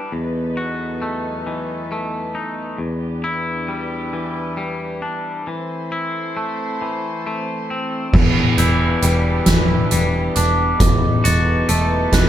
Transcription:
0.00 0.11 E3 soft
0.00 0.12 G3 soft
0.00 5.42 B3 soft
0.00 0.12 D4 soft
0.00 0.11 E4 soft
0.00 2.75 B4 soft
0.11 2.76 E2 soft
0.11 2.35 E2 soft
0.11 2.77 F#3 soft
0.11 2.76 D#4 soft
0.11 2.76 A4 soft
0.57 2.80 F#4 soft
1.02 1.91 A3 soft
1.47 2.80 E3 soft
1.92 2.80 A3 soft
2.35 2.79 D#4 soft
2.78 5.05 E2 soft
2.78 5.45 E3 soft
2.78 5.45 D4 soft
2.78 5.45 G4 soft
2.78 5.45 B4 soft
3.24 5.91 E4 soft
3.68 4.56 G3 soft
4.13 5.47 E3 soft
4.57 5.47 G3 soft
5.02 5.47 D4 soft
5.47 6.80 E3 soft
5.47 8.12 E3 soft
5.47 8.13 A3 soft
5.47 8.12 C4 soft
5.47 8.12 A4 soft
5.47 8.12 C5 soft
5.92 8.14 E4 soft
6.37 7.25 A3 soft
6.82 8.14 E3 soft
7.26 8.15 A3 soft
7.70 8.14 C4 soft
8.13 8.50 E1 medium
8.13 10.37 E2 medium
8.13 10.77 E3 medium
8.13 12.29 B3 medium
8.13 10.77 D4 medium
8.13 10.78 G4 medium
8.13 10.78 B4 medium
8.13 kick medium
8.13 crash medium
8.58 8.95 E1 medium
8.58 10.81 E4 medium
8.58 9.47 G6 medium
8.58 closed hi-hat medium
9.02 9.40 E1 medium
9.02 9.91 G3 medium
9.02 closed hi-hat medium
9.46 9.84 E1 medium
9.46 10.81 E3 soft
9.46 10.36 E6 medium
9.46 kick medium
9.46 snare medium
9.46 closed hi-hat medium
9.91 10.29 E1 medium
9.91 10.81 G3 medium
9.91 closed hi-hat medium
10.35 10.73 E1 medium
10.35 10.81 D4 soft
10.35 10.80 D6 medium
10.35 closed hi-hat medium
10.80 11.17 E1 medium
10.80 12.29 E2 medium
10.80 12.29 F#3 medium
10.80 12.29 D#4 medium
10.80 12.29 A4 medium
10.80 12.29 B4 medium
10.80 kick medium
10.80 closed hi-hat medium
11.24 11.62 E1 medium
11.24 12.29 F#4 medium
11.24 12.14 A6 medium
11.24 closed hi-hat medium
11.69 12.06 E1 medium
11.69 12.29 A3 medium
11.69 closed hi-hat medium
12.12 12.29 E1 medium
12.12 12.29 E3 medium
12.12 12.29 F#6 medium
12.12 kick medium
12.12 snare medium
12.12 closed hi-hat medium

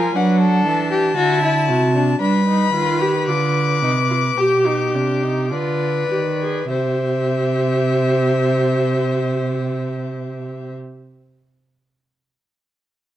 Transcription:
0.00 0.14 F3 medium
0.00 0.17 F4 loud
0.00 0.14 A#4 medium
0.00 0.17 G#5 loud
0.15 0.65 F#3 medium
0.15 1.16 D4 medium
0.15 0.39 B4 medium
0.15 0.66 F#5 medium
0.40 0.90 A4 loud
0.66 1.16 E3 medium
0.66 2.18 A5 loud
0.91 1.15 G4 loud
1.16 1.70 D3 medium
1.16 1.68 E4 medium
1.16 1.42 F#4 loud
1.43 1.94 E4 medium
1.69 2.20 C3 medium
1.69 2.19 F#4 medium
1.94 2.19 D4 medium
2.20 2.73 G3 medium
2.20 2.46 D4 medium
2.20 4.39 B4 medium
2.20 3.25 B5 loud
2.48 2.74 D#4 medium
2.74 3.28 D#3 medium
2.74 3.02 F4 loud
3.01 3.30 G4 medium
3.27 3.83 D3 medium
3.27 3.82 F4 medium
3.27 5.54 D6 loud
3.82 4.37 C3 medium
3.82 3.91 D#4 medium
4.10 4.18 F4 medium
4.37 4.95 B2 medium
4.37 5.52 G4 medium
4.37 4.67 G4 medium
4.66 4.96 D#4 medium
4.94 5.53 C3 medium
4.94 5.25 D4 medium
5.23 5.51 D#4 medium
5.51 6.10 D3 medium
5.51 6.09 F4 medium
5.51 6.68 B4 loud
5.51 6.69 D5 medium
6.10 6.69 D#3 medium
6.10 6.18 G4 medium
6.40 6.69 G#4 medium
6.69 10.74 C3 medium
6.69 10.74 G4 medium
6.69 10.75 C5 medium
6.69 10.74 E5 medium

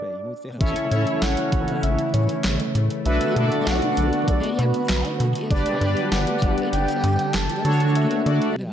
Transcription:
0.00 0.30 D5 medium
0.61 0.75 A1 loud
0.61 3.03 C#3 medium
0.61 3.03 E3 medium
0.61 5.47 A3 medium
0.61 0.87 C#4 medium
0.61 0.87 E4 medium
0.61 3.03 E4 medium
0.61 0.87 A4 medium
0.61 0.87 C#5 medium
0.61 1.24 E5 loud
0.61 kick loud
0.61 closed hi-hat medium
0.76 closed hi-hat medium
0.91 1.05 A2 loud
0.91 1.97 C#4 medium
0.91 1.97 E4 medium
0.91 1.97 A4 medium
0.91 1.97 C#5 medium
0.91 closed hi-hat medium
1.07 closed hi-hat medium
1.22 1.36 A1 loud
1.22 1.85 F#5 loud
1.22 snare loud
1.22 closed hi-hat medium
1.37 closed hi-hat medium
1.52 1.66 A1 loud
1.52 kick medium
1.52 closed hi-hat medium
1.68 closed hi-hat medium
1.83 1.97 A1 loud
1.83 2.13 E5 loud
1.83 closed hi-hat medium
1.99 closed hi-hat medium
2.14 2.28 A2 loud
2.14 2.71 C#5 medium
2.14 closed hi-hat medium
2.29 closed hi-hat medium
2.44 2.58 A1 loud
2.44 snare loud
2.44 clap medium
2.44 closed hi-hat medium
2.60 closed hi-hat medium
2.75 2.89 A2 loud
2.75 closed hi-hat medium
2.90 closed hi-hat medium
3.06 3.19 B1 loud
3.06 8.56 D3 medium
3.06 5.48 B3 medium
3.06 3.32 D4 medium
3.06 3.32 F#4 medium
3.06 5.48 F#4 medium
3.06 3.32 A4 medium
3.06 3.32 B4 medium
3.06 3.68 E5 loud
3.06 closed hi-hat medium
3.21 closed hi-hat medium
3.36 3.50 B2 loud
3.36 4.42 D4 medium
3.36 4.42 F#4 medium
3.36 4.42 A4 medium
3.36 4.42 D5 medium
3.36 closed hi-hat medium
3.52 closed hi-hat medium
3.67 3.81 B1 loud
3.67 4.30 F#5 loud
3.67 snare loud
3.67 closed hi-hat medium
3.82 closed hi-hat medium
3.97 4.11 B1 loud
3.97 closed hi-hat medium
4.13 closed hi-hat medium
4.28 4.42 B1 loud
4.28 4.60 D5 loud
4.28 kick loud
4.28 closed hi-hat medium
4.43 closed hi-hat medium
4.59 4.73 B2 loud
4.59 5.20 B4 medium
4.59 closed hi-hat medium
4.74 closed hi-hat medium
4.89 5.03 B1 loud
4.89 snare loud
4.89 clap loud
4.89 closed hi-hat medium
5.05 closed hi-hat medium
5.20 5.34 B2 loud
5.20 closed hi-hat medium
5.35 closed hi-hat medium
5.50 5.64 G1 loud
5.50 7.63 G3 medium
5.50 7.63 B3 medium
5.50 5.77 D4 medium
5.50 5.77 G4 medium
5.50 7.63 G4 medium
5.50 5.77 B4 medium
5.50 5.77 D5 medium
5.50 6.08 D5 loud
5.50 kick loud
5.50 closed hi-hat medium
5.66 closed hi-hat medium
5.81 5.95 G2 loud
5.81 6.87 D4 medium
5.81 6.87 G4 medium
5.81 6.87 B4 medium
5.81 6.87 D5 medium
5.81 closed hi-hat medium
5.97 closed hi-hat medium
6.12 6.26 G1 loud
6.12 6.75 F#5 loud
6.12 snare loud
6.12 closed hi-hat medium
6.27 closed hi-hat medium
6.42 6.56 G1 loud
6.42 kick loud
6.42 closed hi-hat medium
6.58 closed hi-hat medium
6.73 6.87 G1 loud
6.73 7.36 G5 loud
6.73 closed hi-hat medium
6.88 closed hi-hat medium
7.04 7.17 G2 loud
7.04 closed hi-hat medium
7.19 closed hi-hat medium
7.34 7.48 G1 loud
7.34 7.97 A5 loud
7.34 snare loud
7.34 clap medium
7.34 closed hi-hat medium
7.50 closed hi-hat medium
7.65 8.07 D3 loud
7.65 8.56 A3 medium
7.65 8.56 D4 medium
7.65 8.18 D4 medium
7.65 8.56 F#4 medium
7.65 8.18 F#4 medium
7.65 8.18 A4 medium
7.65 8.18 C#5 medium
7.65 closed hi-hat medium
7.80 closed hi-hat medium
7.95 8.56 E5 loud
7.95 closed hi-hat medium
8.11 closed hi-hat medium
8.26 8.40 D3 loud
8.26 8.56 D4 medium
8.26 8.56 F#4 medium
8.26 8.56 A4 medium
8.26 8.56 D5 medium
8.26 closed hi-hat medium
8.42 closed hi-hat medium

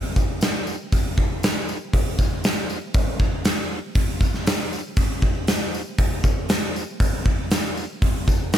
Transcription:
0.16 kick medium
0.16 tambourine medium
0.41 snare loud
0.41 open hi-hat soft
0.41 tambourine medium
0.67 tambourine medium
0.92 kick loud
0.92 open hi-hat medium
0.92 tambourine medium
1.18 kick medium
1.43 snare loud
1.43 open hi-hat medium
1.43 tambourine medium
1.69 tambourine medium
1.93 kick medium
1.93 open hi-hat medium
2.19 kick medium
2.19 tambourine medium
2.44 snare loud
2.44 open hi-hat medium
2.44 tambourine medium
2.69 tambourine medium
2.94 kick loud
2.94 open hi-hat medium
2.94 tambourine medium
3.19 kick medium
3.19 tambourine soft
3.44 snare loud
3.44 open hi-hat medium
3.44 tambourine medium
3.95 kick loud
3.95 open hi-hat medium
3.95 tambourine soft
4.21 kick medium
4.21 tambourine medium
4.34 snare soft
4.46 snare loud
4.46 open hi-hat medium
4.46 tambourine medium
4.73 tambourine medium
4.97 kick loud
4.97 open hi-hat medium
4.97 tambourine medium
5.22 kick medium
5.47 snare loud
5.47 open hi-hat medium
5.47 tambourine medium
5.75 tambourine medium
5.98 kick medium
5.98 open hi-hat medium
6.24 kick medium
6.24 tambourine medium
6.49 snare loud
6.49 open hi-hat medium
6.49 tambourine medium
6.76 tambourine medium
7.00 kick loud
7.00 open hi-hat medium
7.00 tambourine medium
7.26 kick medium
7.51 snare loud
7.51 open hi-hat medium
7.51 tambourine medium
7.77 tambourine medium
8.02 kick loud
8.02 open hi-hat medium
8.28 kick medium
8.28 tambourine medium
8.53 snare loud
8.53 open hi-hat medium

